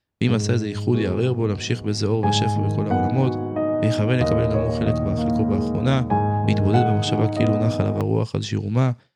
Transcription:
0.29 2.20 G#2 soft
0.94 2.20 G#3 soft
0.94 2.20 B3 soft
0.94 2.20 F#4 soft
2.23 4.17 G#2 medium
2.23 2.92 G#5 medium
2.56 3.83 D#3 soft
2.90 4.17 B3 soft
2.90 3.58 F#5 medium
3.24 4.18 F#4 soft
3.55 4.18 D#4 soft
3.55 4.20 D#5 medium
4.21 6.08 D#2 medium
4.21 4.54 D#5 medium
4.54 5.76 A#2 soft
4.54 4.87 C#5 medium
4.86 6.08 D#3 soft
4.86 5.76 D#5 medium
5.17 6.09 A#3 soft
5.48 6.10 G#3 soft
6.10 7.98 G#2 medium
6.10 6.77 G#5 medium
6.44 7.67 D#3 soft
6.74 7.98 G#3 soft
6.74 7.40 F#5 medium
7.07 7.99 D#4 soft
7.37 8.00 B3 soft
7.37 8.01 D#5 medium

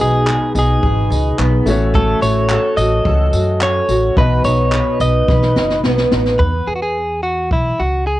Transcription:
0.00 0.34 B1 medium
0.00 1.72 B2 medium
0.00 1.62 G#3 medium
0.00 1.63 D#4 medium
0.00 0.54 D#4 medium
0.00 1.63 F#4 medium
0.00 0.26 G#4 medium
0.00 0.52 G#4 medium
0.00 1.64 B4 medium
0.27 0.81 G#4 medium
0.27 clap loud
0.55 0.83 B1 medium
0.55 1.10 D#4 medium
0.55 1.36 G#4 medium
0.55 tambourine medium
0.83 1.06 G#1 medium
0.83 1.72 G#4 medium
0.83 kick loud
1.10 1.33 C#2 medium
1.10 1.72 D#4 medium
1.10 tambourine medium
1.38 1.61 B1 medium
1.38 1.72 B3 medium
1.38 clap loud
1.66 2.12 A1 medium
1.66 3.85 A3 medium
1.66 1.93 A3 medium
1.66 3.85 C#4 medium
1.66 3.86 F#4 medium
1.66 tambourine medium
1.70 3.87 C#5 medium
1.94 4.17 A3 medium
1.94 2.49 A4 medium
1.94 2.22 A4 medium
1.94 kick loud
2.21 2.56 A1 medium
2.21 2.78 F#4 medium
2.21 2.77 C#5 loud
2.21 tambourine medium
2.49 3.05 A4 medium
2.49 clap loud
2.77 3.00 A1 medium
2.77 3.33 F#4 medium
2.77 3.62 D#5 loud
2.77 tambourine medium
3.05 3.28 C#2 loud
3.05 4.17 A4 medium
3.05 kick loud
3.33 3.79 F#2 medium
3.33 3.88 F#4 medium
3.33 tambourine medium
3.61 4.22 C#4 medium
3.61 4.18 C#5 loud
3.61 clap loud
3.88 4.11 A1 medium
3.88 4.44 F#4 medium
3.88 tambourine medium
4.16 4.40 B1 medium
4.16 6.40 B2 medium
4.16 6.35 B3 medium
4.16 6.36 D#4 medium
4.16 6.37 F#4 medium
4.16 4.73 B4 medium
4.16 4.44 B4 medium
4.16 kick loud
4.20 6.37 D#5 medium
4.44 4.79 B1 medium
4.44 5.00 D#4 medium
4.44 5.01 C#5 medium
4.44 tambourine medium
4.72 5.28 B4 medium
4.72 clap loud
5.00 5.23 B1 medium
5.00 5.55 D#4 medium
5.00 5.80 D#5 medium
5.00 tambourine medium
5.28 5.51 B1 medium
5.28 6.95 B4 medium
5.28 kick loud
5.28 snare medium
5.42 snare medium
5.56 5.79 F#1 medium
5.56 6.11 D#4 medium
5.56 snare medium
5.70 snare medium
5.83 6.06 B1 medium
5.83 6.95 B3 medium
5.83 snare medium
5.98 snare medium
6.11 6.35 A1 medium
6.11 6.45 D#4 medium
6.11 snare loud
6.26 snare medium
6.39 6.62 E2 medium
6.39 6.68 B4 medium
6.39 kick medium
6.67 7.47 E2 medium
6.67 6.74 G#4 medium
6.76 6.82 F#4 medium
6.82 7.21 G#4 medium
7.23 7.49 F#4 medium
7.51 7.74 B1 medium
7.51 7.81 E4 medium
7.51 kick medium
7.79 8.20 C#2 medium
7.79 8.05 F#4 medium
8.07 8.20 G#4 medium

